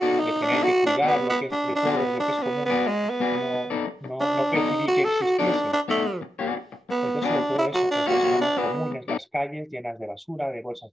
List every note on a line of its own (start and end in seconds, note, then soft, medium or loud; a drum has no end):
0.00 0.20 B3 medium
0.00 0.19 D#4 medium
0.00 0.21 F#4 loud
0.00 0.19 A4 medium
0.00 0.19 D5 medium
0.19 0.44 D#4 loud
0.36 muted clean electric guitar stroke soft
0.42 0.65 D4 loud
0.52 0.69 B3 medium
0.52 0.69 D#4 medium
0.52 0.68 A4 medium
0.52 0.68 D5 medium
0.63 0.86 F#4 loud
0.69 muted clean electric guitar stroke soft
0.86 0.97 D4 medium
0.86 muted clean electric guitar stroke soft
1.02 1.17 B3 medium
1.02 1.18 F#4 medium
1.02 1.18 G#4 medium
1.02 1.19 D5 medium
1.07 1.29 B3 medium
1.18 muted clean electric guitar stroke soft
1.30 1.40 B3 medium
1.35 muted clean electric guitar stroke medium
1.52 1.73 D4 medium
1.52 muted clean electric guitar stroke soft
1.69 muted clean electric guitar stroke soft
1.75 1.99 D4 medium
1.85 2.02 B3 medium
1.85 2.03 F#4 medium
1.85 2.03 G#4 medium
1.85 2.02 D5 medium
1.97 2.19 B3 medium
2.03 muted clean electric guitar stroke soft
2.20 2.44 D4 medium
2.20 muted clean electric guitar stroke medium
2.38 muted clean electric guitar stroke soft
2.43 2.65 B3 medium
2.65 2.88 B3 medium
2.70 2.88 B3 medium
2.70 2.87 F#4 medium
2.70 2.87 G#4 medium
2.70 2.87 D5 medium
2.87 3.11 G#3 medium
3.03 muted clean electric guitar stroke soft
3.10 3.77 B3 medium
3.20 3.37 B3 medium
3.20 3.37 F#4 medium
3.20 3.37 G#4 medium
3.20 3.36 D5 medium
3.38 muted clean electric guitar stroke soft
3.54 muted clean electric guitar stroke soft
3.70 3.86 B3 medium
3.70 3.87 D#4 medium
3.70 3.87 A4 medium
3.70 3.87 D5 medium
3.87 muted clean electric guitar stroke soft
4.04 muted clean electric guitar stroke medium
4.20 4.56 D4 medium
4.20 muted clean electric guitar stroke soft
4.37 muted clean electric guitar stroke soft
4.54 4.71 B3 medium
4.54 4.70 D#4 medium
4.54 4.87 D#4 medium
4.54 4.70 A4 medium
4.54 4.70 D5 medium
4.71 muted clean electric guitar stroke soft
4.88 5.06 F#4 medium
4.88 muted clean electric guitar stroke soft
5.05 5.24 A4 medium
5.05 muted clean electric guitar stroke soft
5.22 5.39 F#4 loud
5.39 5.56 B3 medium
5.39 5.70 D4 medium
5.39 5.56 D#4 medium
5.39 5.55 A4 medium
5.39 5.55 D5 medium
5.72 5.81 D4 medium
5.72 muted clean electric guitar stroke soft
5.88 6.21 A3 medium
5.88 6.05 B3 medium
5.88 6.05 D#4 medium
5.88 6.05 A4 medium
5.88 6.04 D5 medium
6.05 muted clean electric guitar stroke soft
6.21 muted clean electric guitar stroke soft
6.39 6.54 B3 medium
6.39 6.56 F#4 medium
6.39 6.56 G#4 medium
6.39 6.56 D5 medium
6.56 muted clean electric guitar stroke soft
6.72 muted clean electric guitar stroke medium
6.89 7.26 B3 medium
6.89 muted clean electric guitar stroke soft
7.07 muted clean electric guitar stroke soft
7.22 7.39 B3 medium
7.22 7.58 D4 medium
7.22 7.39 F#4 medium
7.22 7.40 G#4 medium
7.22 7.39 D5 medium
7.40 muted clean electric guitar stroke soft
7.55 7.66 E4 loud
7.55 muted clean electric guitar stroke soft
7.73 7.90 F#4 medium
7.73 muted clean electric guitar stroke medium
7.91 8.09 D4 loud
8.06 8.22 B3 medium
8.06 8.22 F#4 medium
8.06 8.41 F#4 loud
8.06 8.23 G#4 medium
8.06 8.23 D5 medium
8.23 8.44 B3 medium
8.23 8.40 F#4 medium
8.23 8.39 G#4 medium
8.23 8.38 D5 medium
8.40 8.59 D4 medium
8.40 muted clean electric guitar stroke soft
8.57 8.70 B3 medium
8.57 8.91 B3 medium
8.57 8.70 F#4 medium
8.57 8.71 G#4 medium
8.57 8.71 D5 medium
8.75 muted clean electric guitar stroke soft
8.91 muted clean electric guitar stroke soft
9.08 9.18 B3 medium
9.08 9.18 D#4 medium
9.08 9.18 A4 medium
9.08 9.18 D5 medium